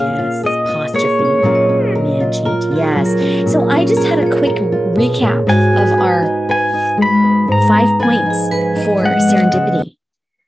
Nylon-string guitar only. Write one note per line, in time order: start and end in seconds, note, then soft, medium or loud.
0.00 1.40 A#2 medium
0.00 0.92 A#3 medium
0.00 1.18 C#4 medium
0.00 0.17 F4 medium
0.00 0.42 G#4 medium
0.19 0.68 F4 medium
0.44 1.45 G#4 medium
0.69 1.40 F4 medium
0.94 1.39 A#3 medium
1.19 1.39 C#4 medium
1.43 3.45 A#2 medium
1.43 2.94 F#3 medium
1.43 1.68 C#4 medium
1.43 2.19 F4 medium
1.43 1.94 A#4 medium
1.69 3.20 C#4 soft
1.95 2.45 A#4 medium
2.20 2.70 F4 medium
2.46 3.96 A#4 medium
2.71 4.20 F4 soft
2.95 5.47 F#3 medium
3.21 3.71 C#4 soft
3.46 4.96 A#2 medium
3.72 5.42 C#4 medium
3.97 4.46 A#4 medium
4.22 4.71 F4 medium
4.47 5.42 A#4 medium
4.72 5.42 F4 medium
4.97 5.21 B2 medium
5.21 5.46 A#2 medium
5.47 7.47 G#2 medium
5.73 7.23 B3 medium
5.98 6.49 B4 medium
6.22 6.72 D#4 soft
6.49 7.98 B4 medium
6.74 8.25 D#4 medium
6.97 9.02 G#3 medium
7.24 7.73 B3 medium
7.48 9.46 G#2 medium
7.74 9.27 B3 medium
8.00 8.51 B4 medium
8.26 8.75 D#4 soft
8.52 9.47 B4 medium
8.76 9.53 D#4 medium
9.02 9.82 G#3 medium
9.28 9.78 B3 medium
9.53 9.82 C#3 medium
9.79 9.82 B3 medium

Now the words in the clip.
Yes. Apostrophe. Man cheat. Yes. So I just had a quick recap of our five points for serendipity.